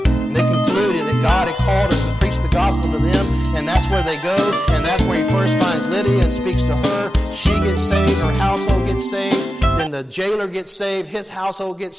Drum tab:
HH |x-x-x-x-x-x-x-x-|x-x-x-x-x-x-x-x-|x-x-x-x-x-x-x-x-|x-x-x-x-x-x-x-x-|
TB |----x-------x---|----x-------x---|----x-------x---|----x-------x---|
SD |----o-------o---|----o-------o---|----o-------o---|----o--o----o---|
BD |o-------o-----o-|o-------o-----o-|o-------o-----o-|o-------o-----o-|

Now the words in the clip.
And they concluded that God had called us to preach the gospel to them, and that's where they go, and that's where he first finds Lydia and speaks to her. She gets saved, her household gets saved, then the jailer gets saved, his household gets